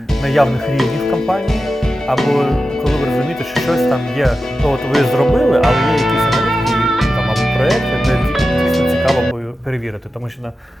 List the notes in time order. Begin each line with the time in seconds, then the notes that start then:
0.09 A2 E3 A3 C#4 E4, kick, open hi-hat
0.44 E3 A3 C#4 E4
0.61 A3 C#4 E4
0.79 A2 E3 A3 C#4 E4, cross-stick, open hi-hat
1.14 E3 A3 C#4 E4
1.29 A3 C#4 E4
1.48 B2 F#3 A3 D4 F#4, kick, open hi-hat
1.64 A3 D4 F#4
1.82 F#3 A3 D4 F#4, kick
1.99 A3 D4 F#4
2.17 B2 F#3 A3 D4 F#4, cross-stick, open hi-hat
2.52 kick
2.70 A3 D4 F#4
2.86 E2 B2 E3 G#3 B3 F#4, kick, open hi-hat
3.20 E3 G#3 B3 F#4
3.38 E3 G#3 B3 F#4
3.55 E2 B2 E3 G#3 B3 F#4, cross-stick, open hi-hat
3.90 E3 G#3 B3 F#4
4.06 E3 G#3 B3 F#4
4.25 kick, open hi-hat
4.42 E3 G#3 B3 F#4
4.59 E3 G#3 B3 F#4, kick
4.77 E3 G#3 B3 F#4
4.94 E2 B2 E3 G#3 B3 F#4, cross-stick, open hi-hat
5.29 kick
5.63 A1 A2 E3 A3 C#4 E4 A4, kick, crash
5.98 closed hi-hat
6.15 A3 C#4 E4
6.32 A2 E3 A3 C#4 E4, cross-stick, closed hi-hat
6.67 E3 A3 C#4 E4, closed hi-hat
7.00 B1 F#3 A3 D4 F#4 D5, kick, closed hi-hat
7.36 B1 F#3 A3 D4 F#4, closed hi-hat
7.70 B2 F#3 A3 D4 F#4, cross-stick, closed hi-hat
8.04 F#3 A3 D4 F#4, kick, closed hi-hat
8.22 A3 D4 F#4, kick
8.36 E2 C#5, kick, closed hi-hat
8.40 E2 B2 E3 G#3 B3 F#4
8.74 closed hi-hat
8.91 E3 G#3 B3 F#4
9.08 E2 B2 E3 G#3 B3 F#4, cross-stick, closed hi-hat